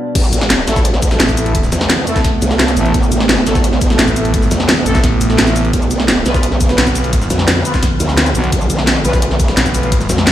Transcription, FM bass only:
1.20 A1
2.77 A1
3.99 A1
4.86 A1
5.38 A1
6.78 B1
8.35 B1
9.57 B1

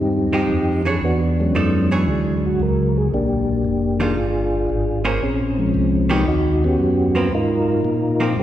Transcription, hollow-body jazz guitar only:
0.33 F3 G#3 D#4 G4
0.85 E3 D4 G#4 C#5
1.55 F3 D#4 A4 D5
1.91 E3 D4 G#4 C#5
4.00 D#3 G3 D4 F4
5.05 A#3 C#4 G#4 C5
6.10 D#3 B3 C#4 G4
7.15 F3 A#3 C4
8.20 F3 A#3 C4

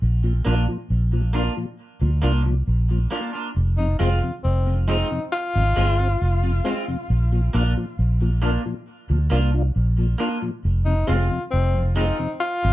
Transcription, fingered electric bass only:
0.02 A#1
0.46 A#1
0.90 A#1
2.02 D2
2.23 C2
2.68 A#1
3.56 F1
4.00 F1
4.45 F1
5.56 G#1
5.77 G1
6.22 F1
7.10 A#1
7.54 A#1
7.99 A#1
9.10 D2
9.32 C2
9.76 A#1
10.65 F1
11.09 F1
11.54 F1
12.64 G#1

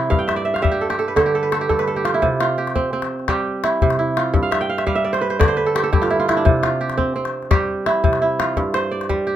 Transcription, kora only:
Already playing: C3 G3 C4 E4 G4
0.10 G2 F5
0.19 G5
0.28 E5
0.36 D5
0.45 E5
0.54 F5
0.62 G3 E5
0.71 G4
0.81 A4
0.90 G4
0.99 A4
1.08 B4
1.16 D3 A4
1.26 G4
1.35 A4
1.43 B4
1.52 A4
1.61 G4
1.69 G2 A4
1.79 B4
1.87 A4
1.96 G4
2.05 F4
2.14 E4
2.22 C3
2.40 F4
2.58 G4
2.75 C4
2.93 C4
3.29 G3 G4
3.64 E4
3.82 C3
3.99 E4
4.17 F4
4.34 G2
4.43 F5
4.51 E5
4.61 G5
4.69 F5
4.78 E5
4.87 G3 F5
4.95 E5
5.04 D5
5.13 C5
5.21 B4
5.30 C5
5.39 D3 D5
5.48 C5
5.57 B4
5.66 A4
5.75 G4
5.83 A4
5.93 G2 G4
6.02 F4
6.10 E4
6.19 F4
6.28 E4
6.37 D4
6.45 C3
6.63 F4
6.81 G4
6.97 C4
7.16 C4
7.51 G3 G4
7.86 E4
8.04 C3
8.22 E4
8.39 F4
8.57 G2
8.74 C5
8.91 D5
9.09 G3
9.27 G4

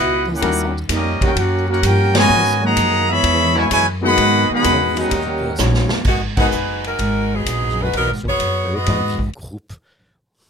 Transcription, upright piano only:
0.42 G3 C#4 D#4 F#4 A#4
4.03 G#3 A#3 B3 D#4 F#4
4.65 G#3 B3 D#4 F#4 A#4
5.60 G3 C#4 D#4 F#4 C#5
6.37 G#3 B3 D#4 F#4 A#4

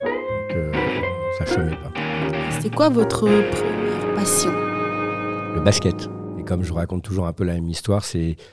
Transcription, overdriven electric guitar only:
0.50 muted overdriven electric guitar stroke
0.73 G#2 F#3 C4 D#4
0.86 G#2 F#3 C4 D#4
0.98 muted overdriven electric guitar stroke
1.72 muted overdriven electric guitar stroke
1.95 D#3 A#3 C#4 G4
2.33 D#3 A#3 C#4 G4
2.73 muted overdriven electric guitar stroke
3.26 G#2 F#3 C4 F4

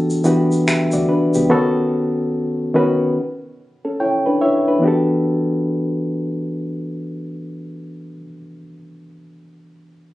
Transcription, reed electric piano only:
Already playing: E3 A3 B3 D4 F#4 G4 A4
0.24 E3 B3 D4 F#4 G4 B4
0.67 G4 E5
0.93 F#4 D5
1.09 D4 B4
1.35 B3 G4
1.49 D#3 B3 C#4 F#4 A4
2.74 D#3 B3 C#4 F#4 B4
3.85 C#4 A4
4.00 E4 C#5 G5
4.26 D4 B4
4.41 E4 C#5 E5
4.68 D4 B4
4.79 E3 B3 D4
4.84 F#4 G4 A4

